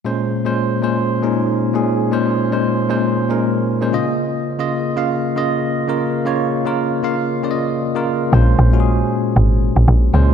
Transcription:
X:1
M:4/4
L:1/16
Q:"Swing 16ths" 1/4=116
K:Bbm
V:1 name="Tine electric piano"
[B,,A,Dc]2 z [B,,A,Dc]2 z [B,,A,Dc]2 z [B,,A,DE]3 z [B,,A,DA]2 z | [B,,A,Dc]2 z [B,,A,Dc]2 z [B,,A,Dc]2 z [B,,A,DB]3 z [B,,A,Dc] [D,B,Fe]2- | [D,B,Fe]2 z [D,B,Fe]2 z [D,B,Ff]2 z [D,B,Fe]3 z [D,B,FB]2 z | [D,B,Fd]2 z [D,B,FB]2 z [D,B,Ff]2 z [D,B,F=de]3 z [_D,B,FB]2 z |
[B,,A,Dc]2 z [B,,A,DGA]6 z4 z [B,,A,Dc]2 |]
V:2 name="Log drum bass" clef=bass
z16 | z16 | z16 | z16 |
B,,,2 B,,,4 z2 A,,,3 B,,, B,,,2 D,,2 |]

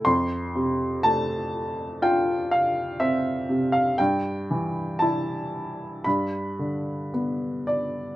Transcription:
X:1
M:4/4
L:1/16
Q:1/4=59
K:Flyd
V:1 name="Upright piano"
c'4 a4 g2 f2 e3 f | g4 a4 b4 z2 d2 |]
V:2 name="Upright piano" clef=bass
F,,2 C,2 A,4 F4 C2 C,2 | G,,2 E,2 E4 G,,2 D,2 B,4 |]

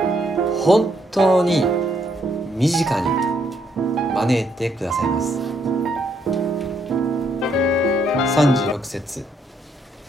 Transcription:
X:1
M:4/4
L:1/8
Q:"Swing" 1/4=192
K:Fm
V:1 name="Saxophone section"
z8 | z8 | z8 | z8 |
z8 | z6 z [B,=EGc] | [A,EGd]3 [CGAe] [EAcf]3 [CGAe] |]
V:2 name="Grand piano"
[Aefa]2 [FAcf]3 z2 [Aefa]- | [Aefa]2 [FAcf]3 z3 | z a b =b _b z3 | z a g2 z3 c' |
b2 z3 b g2 | z8 | z8 |]
V:3 name="Grand piano"
[F,A,E]4 [F,A,E] z3 | z [F,A,E]4- [F,A,E] [F,A,E] z | z3 [C,B,=E]3 z2 | [C,B,=E]3 z4 z |
[C,B,=E]4 [C,B,E] z3 | [F,A,E]4 [C,B,=E]4 | F,,2 [A,EFG] z C,,2 [A,EFG] z |]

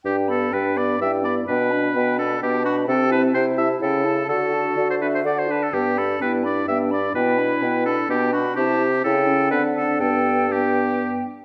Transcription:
X:1
M:3/4
L:1/16
Q:1/4=126
K:G
V:1 name="Flute"
g2 b2 g2 b2 g2 b2 | g2 b2 g2 b2 g2 b2 | g2 a2 g2 a2 g2 a2 | f2 a2 d2 e2 f2 a2 |
g2 b2 g2 b2 g2 b2 | g2 b2 g2 b2 g2 b2 | a4 g4 f4 | g4 g6 z2 |]
V:2 name="Oboe"
G2 A2 B2 d2 e2 d2 | B6 A2 G2 F2 | A2 B2 c2 e2 A4 | A4- A c B c d c B A |
G2 A2 B2 d2 e2 d2 | B6 A2 G2 F2 | G4 A4 B2 A2 | A4 G6 z2 |]
V:3 name="Clarinet"
z4 D4 E4 | D12 | C4 E8 | F8- F2 z2 |
z4 E4 D4 | E8 D4 | C4 E4 D4 | D8- D2 z2 |]
V:4 name="French horn"
D2 B,2 D2 B,2 D2 B,2 | B,2 D2 B,2 D2 B,2 D2 | G2 E2 G2 E2 ^C2 E2 | F2 D2 F2 D2 F2 D2 |
B,2 D2 B,2 D2 B,2 D2 | B,2 D2 B,2 D2 B,2 D2 | E4 E2 ^C2 =C4 | B,4 B,6 z2 |]
V:5 name="Bassoon" clef=bass
G,,4 G,,4 G,,4 | B,,4 B,,4 B,,4 | C,4 C,4 ^C,4 | D,4 D,4 D,4 |
G,,4 G,,4 G,,4 | B,,4 B,,4 B,,4 | C,4 ^C,4 D,4 | G,,8- G,,2 z2 |]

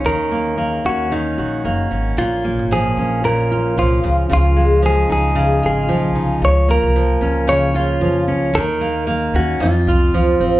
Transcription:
X:1
M:4/4
L:1/16
Q:"Swing 16ths" 1/4=113
K:Bbm
V:1 name="Clean electric guitar"
B6 G2 E6 z2 | F4 A4 B4 F3 z | F4 A2 A4 A6 | d2 B6 d2 F4 z2 |
B6 G2 F6 z2 |]
V:2 name="Steel-string acoustic guitar"
E,2 B,2 B,2 D2 E,2 G2 B,2 D2 | B,,2 B,2 F,2 D2 B,,2 F2 F,2 D,2 | D,2 A,2 F,2 E2 D,2 F2 F,2 E2 | z2 B,2 F,2 D2 D,2 F2 F,2 D2 |
E,2 B,2 B,2 D2 F,,2 F2 F,2 C2 |]
V:3 name="Upright bass" clef=bass
E,,6 E,,4 B,,,2 G,,,2 A,,,2 | B,,,3 A,,,3 B,,,6 C,,2 D,,2 | D,,6 D,,4 A,,,2 B,,,2 C,,2 | D,,3 C,,3 D,,6 F,,2 D,,2 |
E,,6 E,,2 F,,2 C,,2 D,,2 =A,,,2 |]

